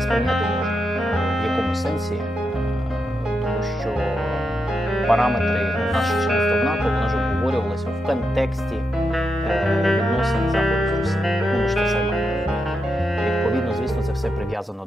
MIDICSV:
0, 0, Header, 1, 4, 480
1, 0, Start_track
1, 0, Key_signature, -4, "minor"
1, 0, Tempo, 353774
1, 820, Time_signature, 4, 2, 24, 8
1, 19725, End_track
2, 0, Start_track
2, 0, Title_t, "Grand piano"
2, 0, Program_c, 0, 0
2, 110, Note_on_c, 0, 60, 74
2, 115, Note_on_c, 0, 72, 77
2, 121, Note_on_c, 0, 75, 77
2, 499, Note_off_c, 0, 60, 0
2, 503, Note_off_c, 0, 72, 0
2, 506, Note_off_c, 0, 75, 0
2, 581, Note_on_c, 0, 56, 91
2, 584, Note_on_c, 0, 68, 90
2, 591, Note_on_c, 0, 80, 96
2, 777, Note_off_c, 0, 56, 0
2, 779, Note_off_c, 0, 68, 0
2, 783, Note_off_c, 0, 80, 0
2, 825, Note_on_c, 0, 56, 82
2, 830, Note_on_c, 0, 68, 79
2, 835, Note_on_c, 0, 80, 80
2, 1216, Note_off_c, 0, 56, 0
2, 1219, Note_off_c, 0, 68, 0
2, 1222, Note_off_c, 0, 80, 0
2, 1290, Note_on_c, 0, 60, 69
2, 1293, Note_on_c, 0, 72, 70
2, 1301, Note_on_c, 0, 75, 75
2, 1490, Note_off_c, 0, 60, 0
2, 1492, Note_off_c, 0, 72, 0
2, 1497, Note_off_c, 0, 75, 0
2, 1525, Note_on_c, 0, 56, 82
2, 1531, Note_on_c, 0, 68, 79
2, 1533, Note_on_c, 0, 80, 82
2, 1924, Note_off_c, 0, 56, 0
2, 1927, Note_off_c, 0, 68, 0
2, 1929, Note_off_c, 0, 80, 0
2, 2011, Note_on_c, 0, 60, 74
2, 2012, Note_on_c, 0, 72, 76
2, 2016, Note_on_c, 0, 75, 75
2, 2407, Note_off_c, 0, 60, 0
2, 2408, Note_off_c, 0, 72, 0
2, 2410, Note_off_c, 0, 75, 0
2, 2499, Note_on_c, 0, 56, 90
2, 2504, Note_on_c, 0, 68, 87
2, 2506, Note_on_c, 0, 80, 88
2, 2891, Note_off_c, 0, 56, 0
2, 2894, Note_off_c, 0, 68, 0
2, 2896, Note_off_c, 0, 80, 0
2, 2972, Note_on_c, 0, 60, 73
2, 2982, Note_on_c, 0, 72, 75
2, 2982, Note_on_c, 0, 75, 75
2, 3171, Note_off_c, 0, 60, 0
2, 3177, Note_off_c, 0, 72, 0
2, 3177, Note_off_c, 0, 75, 0
2, 3200, Note_on_c, 0, 56, 75
2, 3204, Note_on_c, 0, 68, 79
2, 3209, Note_on_c, 0, 80, 81
2, 3404, Note_off_c, 0, 56, 0
2, 3406, Note_off_c, 0, 68, 0
2, 3409, Note_off_c, 0, 80, 0
2, 3456, Note_on_c, 0, 60, 72
2, 3462, Note_on_c, 0, 72, 74
2, 3466, Note_on_c, 0, 75, 68
2, 3850, Note_off_c, 0, 60, 0
2, 3853, Note_off_c, 0, 72, 0
2, 3856, Note_off_c, 0, 75, 0
2, 3931, Note_on_c, 0, 60, 76
2, 3939, Note_on_c, 0, 72, 74
2, 3940, Note_on_c, 0, 75, 78
2, 4327, Note_off_c, 0, 60, 0
2, 4332, Note_off_c, 0, 72, 0
2, 4333, Note_off_c, 0, 75, 0
2, 4407, Note_on_c, 0, 56, 86
2, 4414, Note_on_c, 0, 68, 88
2, 4417, Note_on_c, 0, 80, 89
2, 4608, Note_off_c, 0, 56, 0
2, 4612, Note_off_c, 0, 68, 0
2, 4614, Note_off_c, 0, 80, 0
2, 4654, Note_on_c, 0, 56, 80
2, 4657, Note_on_c, 0, 68, 71
2, 4660, Note_on_c, 0, 80, 77
2, 5049, Note_off_c, 0, 56, 0
2, 5051, Note_off_c, 0, 68, 0
2, 5053, Note_off_c, 0, 80, 0
2, 5143, Note_on_c, 0, 61, 73
2, 5145, Note_on_c, 0, 73, 74
2, 5151, Note_on_c, 0, 77, 68
2, 5338, Note_off_c, 0, 61, 0
2, 5339, Note_off_c, 0, 73, 0
2, 5342, Note_off_c, 0, 77, 0
2, 5369, Note_on_c, 0, 56, 81
2, 5371, Note_on_c, 0, 68, 81
2, 5377, Note_on_c, 0, 80, 78
2, 5767, Note_off_c, 0, 56, 0
2, 5768, Note_off_c, 0, 68, 0
2, 5772, Note_off_c, 0, 80, 0
2, 5850, Note_on_c, 0, 61, 69
2, 5858, Note_on_c, 0, 73, 76
2, 5861, Note_on_c, 0, 77, 74
2, 6248, Note_off_c, 0, 61, 0
2, 6253, Note_off_c, 0, 73, 0
2, 6255, Note_off_c, 0, 77, 0
2, 6338, Note_on_c, 0, 56, 85
2, 6338, Note_on_c, 0, 68, 91
2, 6349, Note_on_c, 0, 80, 94
2, 6733, Note_off_c, 0, 56, 0
2, 6733, Note_off_c, 0, 68, 0
2, 6739, Note_off_c, 0, 80, 0
2, 6821, Note_on_c, 0, 61, 79
2, 6827, Note_on_c, 0, 73, 78
2, 6829, Note_on_c, 0, 77, 73
2, 7018, Note_off_c, 0, 61, 0
2, 7022, Note_off_c, 0, 73, 0
2, 7023, Note_off_c, 0, 77, 0
2, 7050, Note_on_c, 0, 56, 75
2, 7055, Note_on_c, 0, 68, 80
2, 7057, Note_on_c, 0, 80, 83
2, 7252, Note_off_c, 0, 56, 0
2, 7255, Note_off_c, 0, 68, 0
2, 7256, Note_off_c, 0, 80, 0
2, 7299, Note_on_c, 0, 61, 72
2, 7302, Note_on_c, 0, 73, 74
2, 7307, Note_on_c, 0, 77, 72
2, 7695, Note_off_c, 0, 61, 0
2, 7696, Note_off_c, 0, 73, 0
2, 7699, Note_off_c, 0, 77, 0
2, 7781, Note_on_c, 0, 61, 81
2, 7785, Note_on_c, 0, 73, 72
2, 7792, Note_on_c, 0, 77, 74
2, 8176, Note_off_c, 0, 61, 0
2, 8179, Note_off_c, 0, 73, 0
2, 8183, Note_off_c, 0, 77, 0
2, 8265, Note_on_c, 0, 68, 88
2, 8267, Note_on_c, 0, 56, 90
2, 8276, Note_on_c, 0, 80, 92
2, 8462, Note_off_c, 0, 68, 0
2, 8463, Note_off_c, 0, 56, 0
2, 8468, Note_off_c, 0, 80, 0
2, 8500, Note_on_c, 0, 68, 79
2, 8502, Note_on_c, 0, 56, 75
2, 8510, Note_on_c, 0, 80, 81
2, 8897, Note_off_c, 0, 68, 0
2, 8898, Note_off_c, 0, 56, 0
2, 8902, Note_off_c, 0, 80, 0
2, 8977, Note_on_c, 0, 60, 72
2, 8980, Note_on_c, 0, 72, 73
2, 8988, Note_on_c, 0, 75, 69
2, 9178, Note_off_c, 0, 60, 0
2, 9180, Note_off_c, 0, 72, 0
2, 9185, Note_off_c, 0, 75, 0
2, 9225, Note_on_c, 0, 56, 83
2, 9228, Note_on_c, 0, 68, 80
2, 9232, Note_on_c, 0, 80, 80
2, 9620, Note_off_c, 0, 56, 0
2, 9622, Note_off_c, 0, 68, 0
2, 9624, Note_off_c, 0, 80, 0
2, 9693, Note_on_c, 0, 60, 73
2, 9704, Note_on_c, 0, 72, 74
2, 9705, Note_on_c, 0, 75, 79
2, 10093, Note_off_c, 0, 60, 0
2, 10100, Note_off_c, 0, 72, 0
2, 10100, Note_off_c, 0, 75, 0
2, 10176, Note_on_c, 0, 56, 90
2, 10184, Note_on_c, 0, 68, 92
2, 10184, Note_on_c, 0, 80, 91
2, 10575, Note_off_c, 0, 56, 0
2, 10580, Note_off_c, 0, 68, 0
2, 10580, Note_off_c, 0, 80, 0
2, 10662, Note_on_c, 0, 60, 75
2, 10668, Note_on_c, 0, 72, 74
2, 10670, Note_on_c, 0, 75, 76
2, 10862, Note_off_c, 0, 60, 0
2, 10866, Note_off_c, 0, 72, 0
2, 10867, Note_off_c, 0, 75, 0
2, 10913, Note_on_c, 0, 56, 79
2, 10915, Note_on_c, 0, 68, 85
2, 10920, Note_on_c, 0, 80, 80
2, 11109, Note_off_c, 0, 56, 0
2, 11110, Note_off_c, 0, 68, 0
2, 11113, Note_off_c, 0, 80, 0
2, 11152, Note_on_c, 0, 60, 69
2, 11158, Note_on_c, 0, 72, 76
2, 11164, Note_on_c, 0, 75, 72
2, 11545, Note_off_c, 0, 60, 0
2, 11549, Note_off_c, 0, 72, 0
2, 11552, Note_off_c, 0, 75, 0
2, 11636, Note_on_c, 0, 60, 69
2, 11644, Note_on_c, 0, 72, 75
2, 11650, Note_on_c, 0, 75, 72
2, 12028, Note_off_c, 0, 60, 0
2, 12033, Note_off_c, 0, 72, 0
2, 12036, Note_off_c, 0, 75, 0
2, 12113, Note_on_c, 0, 52, 86
2, 12114, Note_on_c, 0, 64, 86
2, 12121, Note_on_c, 0, 76, 87
2, 12309, Note_off_c, 0, 52, 0
2, 12310, Note_off_c, 0, 64, 0
2, 12314, Note_off_c, 0, 76, 0
2, 12351, Note_on_c, 0, 52, 75
2, 12354, Note_on_c, 0, 64, 77
2, 12357, Note_on_c, 0, 76, 74
2, 12745, Note_off_c, 0, 52, 0
2, 12746, Note_off_c, 0, 64, 0
2, 12748, Note_off_c, 0, 76, 0
2, 12835, Note_on_c, 0, 55, 71
2, 12839, Note_on_c, 0, 67, 69
2, 12840, Note_on_c, 0, 70, 72
2, 13030, Note_off_c, 0, 55, 0
2, 13033, Note_off_c, 0, 67, 0
2, 13033, Note_off_c, 0, 70, 0
2, 13060, Note_on_c, 0, 52, 84
2, 13066, Note_on_c, 0, 64, 81
2, 13068, Note_on_c, 0, 76, 81
2, 13458, Note_off_c, 0, 52, 0
2, 13462, Note_off_c, 0, 64, 0
2, 13463, Note_off_c, 0, 76, 0
2, 13553, Note_on_c, 0, 55, 74
2, 13562, Note_on_c, 0, 67, 77
2, 13563, Note_on_c, 0, 70, 74
2, 13946, Note_off_c, 0, 55, 0
2, 13951, Note_off_c, 0, 67, 0
2, 13952, Note_off_c, 0, 70, 0
2, 14032, Note_on_c, 0, 52, 91
2, 14032, Note_on_c, 0, 64, 91
2, 14034, Note_on_c, 0, 76, 95
2, 14425, Note_off_c, 0, 52, 0
2, 14425, Note_off_c, 0, 64, 0
2, 14426, Note_off_c, 0, 76, 0
2, 14521, Note_on_c, 0, 55, 78
2, 14523, Note_on_c, 0, 67, 76
2, 14526, Note_on_c, 0, 70, 74
2, 14714, Note_off_c, 0, 55, 0
2, 14715, Note_off_c, 0, 67, 0
2, 14717, Note_off_c, 0, 70, 0
2, 14750, Note_on_c, 0, 52, 79
2, 14758, Note_on_c, 0, 64, 80
2, 14761, Note_on_c, 0, 76, 81
2, 14947, Note_off_c, 0, 52, 0
2, 14952, Note_off_c, 0, 64, 0
2, 14954, Note_off_c, 0, 76, 0
2, 14999, Note_on_c, 0, 55, 71
2, 15000, Note_on_c, 0, 67, 71
2, 15007, Note_on_c, 0, 70, 70
2, 15389, Note_off_c, 0, 55, 0
2, 15389, Note_off_c, 0, 67, 0
2, 15393, Note_off_c, 0, 70, 0
2, 15476, Note_on_c, 0, 55, 71
2, 15477, Note_on_c, 0, 67, 75
2, 15484, Note_on_c, 0, 70, 73
2, 15866, Note_off_c, 0, 55, 0
2, 15867, Note_off_c, 0, 67, 0
2, 15871, Note_off_c, 0, 70, 0
2, 15965, Note_on_c, 0, 56, 93
2, 15967, Note_on_c, 0, 68, 92
2, 15973, Note_on_c, 0, 80, 89
2, 16155, Note_off_c, 0, 56, 0
2, 16156, Note_off_c, 0, 68, 0
2, 16160, Note_off_c, 0, 80, 0
2, 16194, Note_on_c, 0, 56, 80
2, 16199, Note_on_c, 0, 68, 81
2, 16202, Note_on_c, 0, 80, 78
2, 16585, Note_off_c, 0, 56, 0
2, 16588, Note_off_c, 0, 68, 0
2, 16590, Note_off_c, 0, 80, 0
2, 16672, Note_on_c, 0, 61, 72
2, 16679, Note_on_c, 0, 73, 70
2, 16681, Note_on_c, 0, 77, 67
2, 16867, Note_off_c, 0, 61, 0
2, 16871, Note_off_c, 0, 73, 0
2, 16872, Note_off_c, 0, 77, 0
2, 16920, Note_on_c, 0, 56, 78
2, 16923, Note_on_c, 0, 68, 79
2, 16931, Note_on_c, 0, 80, 81
2, 17308, Note_off_c, 0, 56, 0
2, 17310, Note_off_c, 0, 68, 0
2, 17314, Note_off_c, 0, 80, 0
2, 17407, Note_on_c, 0, 61, 75
2, 17410, Note_on_c, 0, 73, 78
2, 17414, Note_on_c, 0, 77, 79
2, 17792, Note_off_c, 0, 61, 0
2, 17794, Note_off_c, 0, 73, 0
2, 17796, Note_off_c, 0, 77, 0
2, 17875, Note_on_c, 0, 68, 90
2, 17877, Note_on_c, 0, 56, 95
2, 17882, Note_on_c, 0, 80, 89
2, 18265, Note_off_c, 0, 68, 0
2, 18266, Note_off_c, 0, 56, 0
2, 18269, Note_off_c, 0, 80, 0
2, 18352, Note_on_c, 0, 60, 76
2, 18352, Note_on_c, 0, 72, 72
2, 18360, Note_on_c, 0, 75, 75
2, 18546, Note_off_c, 0, 60, 0
2, 18546, Note_off_c, 0, 72, 0
2, 18551, Note_off_c, 0, 75, 0
2, 18582, Note_on_c, 0, 56, 77
2, 18589, Note_on_c, 0, 68, 81
2, 18595, Note_on_c, 0, 80, 82
2, 18780, Note_off_c, 0, 56, 0
2, 18784, Note_off_c, 0, 68, 0
2, 18788, Note_off_c, 0, 80, 0
2, 18830, Note_on_c, 0, 55, 74
2, 18831, Note_on_c, 0, 67, 68
2, 18843, Note_on_c, 0, 70, 68
2, 19221, Note_off_c, 0, 55, 0
2, 19222, Note_off_c, 0, 67, 0
2, 19229, Note_off_c, 0, 70, 0
2, 19304, Note_on_c, 0, 55, 72
2, 19310, Note_on_c, 0, 67, 72
2, 19315, Note_on_c, 0, 70, 76
2, 19697, Note_off_c, 0, 55, 0
2, 19701, Note_off_c, 0, 67, 0
2, 19704, Note_off_c, 0, 70, 0
2, 19725, End_track
3, 0, Start_track
3, 0, Title_t, "Alto saxophone"
3, 0, Program_c, 1, 65
3, 136, Note_on_c, 1, 58, 105
3, 236, Note_off_c, 1, 58, 0
3, 365, Note_on_c, 1, 60, 107
3, 849, Note_on_c, 1, 56, 102
3, 870, Note_off_c, 1, 60, 0
3, 1336, Note_on_c, 1, 58, 102
3, 1357, Note_off_c, 1, 56, 0
3, 1577, Note_on_c, 1, 60, 101
3, 1597, Note_off_c, 1, 58, 0
3, 2517, Note_off_c, 1, 60, 0
3, 4681, Note_on_c, 1, 51, 80
3, 5170, Note_on_c, 1, 53, 86
3, 5191, Note_off_c, 1, 51, 0
3, 5394, Note_off_c, 1, 53, 0
3, 5402, Note_on_c, 1, 53, 82
3, 5614, Note_off_c, 1, 53, 0
3, 5644, Note_on_c, 1, 51, 94
3, 6370, Note_on_c, 1, 53, 92
3, 6391, Note_off_c, 1, 51, 0
3, 6609, Note_on_c, 1, 55, 97
3, 6629, Note_off_c, 1, 53, 0
3, 6845, Note_on_c, 1, 56, 100
3, 6865, Note_off_c, 1, 55, 0
3, 7314, Note_off_c, 1, 56, 0
3, 7331, Note_on_c, 1, 56, 90
3, 7810, Note_on_c, 1, 58, 100
3, 7830, Note_off_c, 1, 56, 0
3, 8037, Note_off_c, 1, 58, 0
3, 8050, Note_on_c, 1, 60, 101
3, 8485, Note_off_c, 1, 60, 0
3, 8534, Note_on_c, 1, 56, 106
3, 9253, Note_on_c, 1, 60, 95
3, 9273, Note_off_c, 1, 56, 0
3, 10202, Note_off_c, 1, 60, 0
3, 12389, Note_on_c, 1, 52, 96
3, 12818, Note_off_c, 1, 52, 0
3, 12872, Note_on_c, 1, 53, 98
3, 13076, Note_off_c, 1, 53, 0
3, 13090, Note_on_c, 1, 55, 90
3, 13305, Note_off_c, 1, 55, 0
3, 13342, Note_on_c, 1, 55, 112
3, 13564, Note_on_c, 1, 58, 104
3, 13584, Note_off_c, 1, 55, 0
3, 13798, Note_off_c, 1, 58, 0
3, 13812, Note_on_c, 1, 58, 103
3, 14248, Note_off_c, 1, 58, 0
3, 14294, Note_on_c, 1, 55, 102
3, 15010, Note_on_c, 1, 52, 85
3, 15031, Note_off_c, 1, 55, 0
3, 15228, Note_off_c, 1, 52, 0
3, 15236, Note_on_c, 1, 53, 105
3, 15485, Note_on_c, 1, 55, 99
3, 15505, Note_off_c, 1, 53, 0
3, 15947, Note_off_c, 1, 55, 0
3, 15955, Note_on_c, 1, 56, 108
3, 16398, Note_off_c, 1, 56, 0
3, 16439, Note_on_c, 1, 53, 97
3, 16880, Note_off_c, 1, 53, 0
3, 16926, Note_on_c, 1, 51, 81
3, 17140, Note_off_c, 1, 51, 0
3, 17166, Note_on_c, 1, 51, 88
3, 17299, Note_on_c, 1, 52, 62
3, 17319, Note_off_c, 1, 51, 0
3, 17406, Note_on_c, 1, 53, 96
3, 17426, Note_off_c, 1, 52, 0
3, 18834, Note_off_c, 1, 53, 0
3, 19725, End_track
4, 0, Start_track
4, 0, Title_t, "Fingered electric bass"
4, 0, Program_c, 2, 33
4, 0, Note_on_c, 2, 36, 89
4, 289, Note_off_c, 2, 36, 0
4, 336, Note_on_c, 2, 41, 90
4, 1458, Note_off_c, 2, 41, 0
4, 1528, Note_on_c, 2, 41, 91
4, 2202, Note_off_c, 2, 41, 0
4, 2248, Note_on_c, 2, 41, 92
4, 3374, Note_off_c, 2, 41, 0
4, 3443, Note_on_c, 2, 36, 89
4, 4119, Note_off_c, 2, 36, 0
4, 4162, Note_on_c, 2, 34, 86
4, 5292, Note_off_c, 2, 34, 0
4, 5367, Note_on_c, 2, 37, 91
4, 6043, Note_off_c, 2, 37, 0
4, 6089, Note_on_c, 2, 34, 93
4, 7218, Note_off_c, 2, 34, 0
4, 7297, Note_on_c, 2, 41, 96
4, 7970, Note_off_c, 2, 41, 0
4, 8015, Note_on_c, 2, 41, 89
4, 9144, Note_off_c, 2, 41, 0
4, 9214, Note_on_c, 2, 36, 100
4, 9891, Note_off_c, 2, 36, 0
4, 9929, Note_on_c, 2, 41, 94
4, 11063, Note_off_c, 2, 41, 0
4, 11134, Note_on_c, 2, 36, 89
4, 11812, Note_off_c, 2, 36, 0
4, 11856, Note_on_c, 2, 36, 85
4, 12986, Note_off_c, 2, 36, 0
4, 13062, Note_on_c, 2, 43, 92
4, 13736, Note_off_c, 2, 43, 0
4, 13781, Note_on_c, 2, 36, 94
4, 14907, Note_off_c, 2, 36, 0
4, 14980, Note_on_c, 2, 43, 92
4, 15654, Note_off_c, 2, 43, 0
4, 15702, Note_on_c, 2, 34, 92
4, 16826, Note_off_c, 2, 34, 0
4, 16901, Note_on_c, 2, 37, 98
4, 17573, Note_off_c, 2, 37, 0
4, 17621, Note_on_c, 2, 41, 87
4, 18744, Note_off_c, 2, 41, 0
4, 18819, Note_on_c, 2, 36, 93
4, 19491, Note_off_c, 2, 36, 0
4, 19547, Note_on_c, 2, 31, 89
4, 19725, Note_off_c, 2, 31, 0
4, 19725, End_track
0, 0, End_of_file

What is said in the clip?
сприйняти можна е, в якомусь сенсі, е, тому що параметри, ну, наше членство в НАТО, воно ж обговорювалося в контексті е, відносин Заходу з Росією. Ну, ми ж це все маємо розуміти. Відповідно, звісно, це все прив'язано